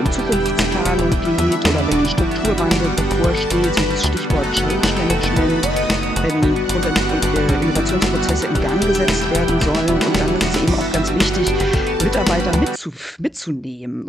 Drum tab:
CC |----------------|----------------|----------------|----------------|
HH |xxxxxxxxxxxxxxxx|xxxxxxxxxxxxxxxx|xxxxxxxxxxxxxxxx|xxxxxxxxxxxxxxxx|
SD |----oo------o---|----o-------o---|----oo------o---|----o-------o---|
BD |o-------o-------|o-------o-------|o-------o-------|o-------o-------|

CC |----------------|x---------------|
HH |xxxxxxxxxxxxxxxx|xxxxxxxxxxxxxxxx|
SD |----oo--oo-oo-oo|----o-------o---|
BD |o-------o-------|o-------o-------|